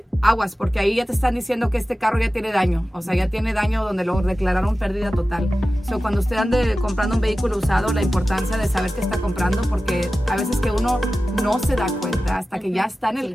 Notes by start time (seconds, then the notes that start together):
0.13 kick
0.63 kick
0.88 shaker
1.13 kick
1.38 shaker
1.63 kick, shaker
1.78 shaker
1.88 shaker
2.03 shaker
2.13 kick, shaker
2.28 shaker
2.38 shaker
2.53 shaker
2.63 kick, shaker
2.78 shaker
2.88 shaker
3.03 shaker
3.13 kick, shaker
3.28 shaker
3.38 kick, shaker
3.53 shaker
3.63 kick, shaker
3.78 shaker
3.88 shaker
4.03 shaker
4.13 G1 G3, kick, shaker
4.28 shaker
4.38 shaker
4.52 shaker
4.63 kick, shaker
4.78 shaker
4.88 shaker
5.02 G3, shaker
5.13 G1 F4, kick, shaker
5.28 shaker
5.38 B1 G3, shaker
5.52 G3, shaker
5.63 D4, kick, shaker
5.78 shaker
5.88 B3, shaker
6.02 shaker
6.13 kick, shaker
6.28 shaker
6.38 B3, shaker
6.52 G1 D4, shaker
6.63 kick, shaker
6.77 F4, shaker
6.88 shaker
7.02 B3, shaker
7.13 F4, kick, shaker
7.27 G3, shaker
7.38 B3, kick, shaker
7.53 shaker
7.63 G1 D3, kick, high tom, shaker
7.77 F4, high tom, shaker
7.88 D2 D4, shaker
8.02 B1 B3, mid tom, shaker
8.13 G1 G3 D4 A4 B4, kick, closed hi-hat, mid tom, shaker
8.27 closed hi-hat, shaker
8.38 cross-stick, closed hi-hat, shaker
8.53 closed hi-hat, shaker
8.63 kick, mid tom, shaker
8.77 cross-stick, closed hi-hat, shaker
8.88 closed hi-hat, shaker
9.02 G3, shaker
9.13 G1 F4, kick, cross-stick, closed hi-hat, shaker
9.28 shaker
9.38 B1 G3, shaker
9.52 G3, cross-stick, closed hi-hat, shaker
9.63 D4, kick, closed hi-hat, shaker
9.78 shaker
9.88 B3, cross-stick, closed hi-hat, mid tom, shaker
10.03 closed hi-hat, shaker
10.13 kick, closed hi-hat, mid tom, shaker
10.28 cross-stick, closed hi-hat, shaker
10.38 B3, closed hi-hat, shaker
10.53 G1 D4, closed hi-hat, shaker
10.63 kick, cross-stick, mid tom, shaker
10.78 F4, closed hi-hat, shaker
10.88 closed hi-hat, shaker
11.03 B3, cross-stick, shaker
11.13 F4, kick, closed hi-hat, shaker
11.28 G3, shaker
11.38 B3, cross-stick, shaker
11.52 closed hi-hat, shaker
11.63 D1 D3, kick, closed hi-hat, shaker
11.77 F4, cross-stick, shaker
11.88 D4, closed hi-hat, shaker
12.02 B3, closed hi-hat, shaker
12.13 G1 G3, kick, cross-stick, closed hi-hat, mid tom, shaker
12.28 closed hi-hat, shaker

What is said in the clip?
aguas, porque ahí ya te están diciendo que este carro ya tiene daño. O sea, ya tiene daño donde lo declararon pérdida total. So, cuando usted ande comprando un vehículo usado, la importancia de saber qué está comprando, porque a veces que uno no se da cuenta hasta que ya está en el...